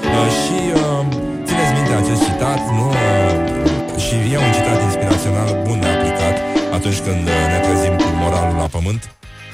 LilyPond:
<<
  \new Staff \with { instrumentName = "Synth keys" } { \time 4/4 \key e \dorian \tempo 4 = 83 << { r2. \tuplet 3/2 { g''8 a''8 b''8 } | r1 | r2. b''16 g''16 fis''8 | } \\ { <a d' fis' cis''>2 r8 <a d' fis' cis''>4. | <b e' fis' g' d''>2 r8 <b e' g' d''>4. | <b d' g' d''>2 r8 <b d' g' d''>4. | } >> }
  \new Staff \with { instrumentName = "Clean electric guitar" } { \time 4/4 \key e \dorian <d a cis' fis'>2 <d a cis' fis'>2 | <e b d' g'>2 <e b d' g'>2 | <g b d' g'>8 <b d' g'>4. <g b d' g'>2 | }
  \new Staff \with { instrumentName = "Fingered electric bass" } { \clef bass \time 4/4 \key e \dorian d,4. e,8 d,8 fis,4 d,8 | e,,4. g,,8 a,,8 b,,8 g,,8 a,,8 | g,,4. a,,8 g,,8 b,,4 g,,8 | }
  \new DrumStaff \with { instrumentName = "Drums" } \drummode { \time 4/4 <hh bd>8 hh16 bd16 <hh sn>8 <hh bd>8 <hh bd>8 hh8 <hh sn>8 <hh bd>8 | <hh bd>8 hh16 bd16 <hh sn>8 hh8 <hh bd>8 hh8 <hh sn>8 hh8 | <hh bd>8 hh16 bd16 <hh sn>8 hh8 <hh bd>8 hh8 <hh sn>8 <hh bd>8 | }
>>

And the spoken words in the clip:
Uh, și uh, țineți minte acest citat, nu? Uh, uh, și e un citat inspirațional bun de aplicat atunci când uh, ne trezim cu moralul la pământ.